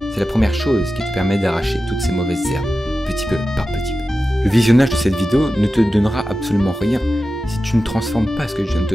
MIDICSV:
0, 0, Header, 1, 4, 480
1, 0, Start_track
1, 0, Tempo, 414651
1, 919, Time_signature, 5, 2, 24, 8
1, 10318, End_track
2, 0, Start_track
2, 0, Title_t, "Soprano saxophone"
2, 0, Program_c, 0, 64
2, 0, Note_on_c, 0, 74, 58
2, 468, Note_on_c, 0, 72, 62
2, 486, Note_off_c, 0, 74, 0
2, 682, Note_off_c, 0, 72, 0
2, 689, Note_on_c, 0, 75, 67
2, 1128, Note_off_c, 0, 75, 0
2, 1162, Note_on_c, 0, 77, 82
2, 1875, Note_on_c, 0, 79, 69
2, 1892, Note_off_c, 0, 77, 0
2, 2352, Note_on_c, 0, 77, 78
2, 2369, Note_off_c, 0, 79, 0
2, 2824, Note_off_c, 0, 77, 0
2, 2831, Note_on_c, 0, 70, 69
2, 3049, Note_on_c, 0, 74, 75
2, 3066, Note_off_c, 0, 70, 0
2, 3531, Note_on_c, 0, 75, 82
2, 3548, Note_off_c, 0, 74, 0
2, 3998, Note_off_c, 0, 75, 0
2, 4005, Note_on_c, 0, 75, 71
2, 4235, Note_off_c, 0, 75, 0
2, 4240, Note_on_c, 0, 77, 70
2, 4696, Note_off_c, 0, 77, 0
2, 4729, Note_on_c, 0, 79, 72
2, 5213, Note_on_c, 0, 69, 65
2, 5230, Note_off_c, 0, 79, 0
2, 5457, Note_off_c, 0, 69, 0
2, 5686, Note_on_c, 0, 74, 66
2, 5798, Note_off_c, 0, 74, 0
2, 5931, Note_on_c, 0, 74, 68
2, 6419, Note_on_c, 0, 72, 63
2, 6437, Note_off_c, 0, 74, 0
2, 6666, Note_on_c, 0, 70, 59
2, 6683, Note_off_c, 0, 72, 0
2, 6823, Note_off_c, 0, 70, 0
2, 6823, Note_on_c, 0, 70, 43
2, 6917, Note_on_c, 0, 69, 59
2, 6934, Note_off_c, 0, 70, 0
2, 7641, Note_on_c, 0, 74, 60
2, 7658, Note_off_c, 0, 69, 0
2, 7870, Note_off_c, 0, 74, 0
2, 7877, Note_on_c, 0, 72, 63
2, 8363, Note_on_c, 0, 70, 63
2, 8380, Note_off_c, 0, 72, 0
2, 8614, Note_on_c, 0, 69, 58
2, 8631, Note_off_c, 0, 70, 0
2, 9105, Note_on_c, 0, 70, 58
2, 9123, Note_off_c, 0, 69, 0
2, 9331, Note_on_c, 0, 72, 59
2, 9349, Note_off_c, 0, 70, 0
2, 9560, Note_off_c, 0, 72, 0
2, 9567, Note_on_c, 0, 74, 60
2, 10013, Note_off_c, 0, 74, 0
2, 10031, Note_on_c, 0, 74, 67
2, 10273, Note_on_c, 0, 72, 61
2, 10290, Note_off_c, 0, 74, 0
2, 10318, Note_off_c, 0, 72, 0
2, 10318, End_track
3, 0, Start_track
3, 0, Title_t, "Vibraphone"
3, 0, Program_c, 1, 11
3, 202, Note_on_c, 1, 67, 52
3, 367, Note_off_c, 1, 67, 0
3, 440, Note_on_c, 1, 65, 54
3, 605, Note_off_c, 1, 65, 0
3, 678, Note_on_c, 1, 65, 50
3, 1007, Note_off_c, 1, 65, 0
3, 1159, Note_on_c, 1, 65, 55
3, 1487, Note_off_c, 1, 65, 0
3, 1637, Note_on_c, 1, 67, 58
3, 1966, Note_off_c, 1, 67, 0
3, 2115, Note_on_c, 1, 65, 57
3, 2279, Note_off_c, 1, 65, 0
3, 2353, Note_on_c, 1, 65, 60
3, 2517, Note_off_c, 1, 65, 0
3, 2588, Note_on_c, 1, 62, 54
3, 2752, Note_off_c, 1, 62, 0
3, 2826, Note_on_c, 1, 65, 60
3, 2990, Note_off_c, 1, 65, 0
3, 3066, Note_on_c, 1, 67, 55
3, 3230, Note_off_c, 1, 67, 0
3, 3312, Note_on_c, 1, 63, 60
3, 3473, Note_off_c, 1, 63, 0
3, 3549, Note_on_c, 1, 65, 51
3, 3711, Note_off_c, 1, 65, 0
3, 3788, Note_on_c, 1, 57, 63
3, 4114, Note_off_c, 1, 57, 0
3, 4262, Note_on_c, 1, 65, 63
3, 4426, Note_off_c, 1, 65, 0
3, 4500, Note_on_c, 1, 63, 54
3, 4831, Note_off_c, 1, 63, 0
3, 4974, Note_on_c, 1, 67, 53
3, 5142, Note_off_c, 1, 67, 0
3, 5223, Note_on_c, 1, 65, 55
3, 5388, Note_off_c, 1, 65, 0
3, 5453, Note_on_c, 1, 65, 52
3, 5786, Note_off_c, 1, 65, 0
3, 5936, Note_on_c, 1, 65, 48
3, 6268, Note_off_c, 1, 65, 0
3, 6419, Note_on_c, 1, 67, 51
3, 6751, Note_off_c, 1, 67, 0
3, 6903, Note_on_c, 1, 65, 50
3, 7070, Note_off_c, 1, 65, 0
3, 7147, Note_on_c, 1, 65, 53
3, 7314, Note_off_c, 1, 65, 0
3, 7396, Note_on_c, 1, 62, 51
3, 7562, Note_off_c, 1, 62, 0
3, 7638, Note_on_c, 1, 65, 55
3, 7805, Note_off_c, 1, 65, 0
3, 7890, Note_on_c, 1, 67, 48
3, 8053, Note_off_c, 1, 67, 0
3, 8120, Note_on_c, 1, 62, 55
3, 8287, Note_off_c, 1, 62, 0
3, 8370, Note_on_c, 1, 65, 51
3, 8535, Note_off_c, 1, 65, 0
3, 8621, Note_on_c, 1, 57, 54
3, 8948, Note_off_c, 1, 57, 0
3, 9090, Note_on_c, 1, 65, 55
3, 9255, Note_off_c, 1, 65, 0
3, 9326, Note_on_c, 1, 62, 50
3, 9657, Note_off_c, 1, 62, 0
3, 9815, Note_on_c, 1, 67, 52
3, 9978, Note_off_c, 1, 67, 0
3, 10046, Note_on_c, 1, 65, 55
3, 10212, Note_off_c, 1, 65, 0
3, 10318, End_track
4, 0, Start_track
4, 0, Title_t, "Upright bass"
4, 0, Program_c, 2, 32
4, 0, Note_on_c, 2, 33, 68
4, 353, Note_off_c, 2, 33, 0
4, 446, Note_on_c, 2, 38, 65
4, 828, Note_off_c, 2, 38, 0
4, 922, Note_on_c, 2, 34, 66
4, 1305, Note_off_c, 2, 34, 0
4, 1394, Note_on_c, 2, 41, 61
4, 1780, Note_off_c, 2, 41, 0
4, 1875, Note_on_c, 2, 34, 68
4, 2356, Note_on_c, 2, 41, 68
4, 2374, Note_off_c, 2, 34, 0
4, 2737, Note_off_c, 2, 41, 0
4, 2829, Note_on_c, 2, 36, 66
4, 3211, Note_off_c, 2, 36, 0
4, 3306, Note_on_c, 2, 29, 66
4, 3689, Note_off_c, 2, 29, 0
4, 3784, Note_on_c, 2, 36, 65
4, 4167, Note_off_c, 2, 36, 0
4, 4267, Note_on_c, 2, 29, 72
4, 4737, Note_on_c, 2, 36, 73
4, 4755, Note_off_c, 2, 29, 0
4, 5125, Note_off_c, 2, 36, 0
4, 5212, Note_on_c, 2, 29, 59
4, 5602, Note_off_c, 2, 29, 0
4, 5690, Note_on_c, 2, 38, 65
4, 6081, Note_off_c, 2, 38, 0
4, 6179, Note_on_c, 2, 33, 60
4, 6566, Note_off_c, 2, 33, 0
4, 6664, Note_on_c, 2, 38, 67
4, 7147, Note_off_c, 2, 38, 0
4, 7147, Note_on_c, 2, 33, 59
4, 7540, Note_off_c, 2, 33, 0
4, 7637, Note_on_c, 2, 41, 49
4, 7856, Note_off_c, 2, 41, 0
4, 7877, Note_on_c, 2, 38, 50
4, 8097, Note_off_c, 2, 38, 0
4, 8119, Note_on_c, 2, 38, 61
4, 8510, Note_off_c, 2, 38, 0
4, 8607, Note_on_c, 2, 33, 63
4, 8995, Note_off_c, 2, 33, 0
4, 9090, Note_on_c, 2, 38, 62
4, 9565, Note_off_c, 2, 38, 0
4, 9565, Note_on_c, 2, 33, 67
4, 9952, Note_off_c, 2, 33, 0
4, 10058, Note_on_c, 2, 38, 65
4, 10318, Note_off_c, 2, 38, 0
4, 10318, End_track
0, 0, End_of_file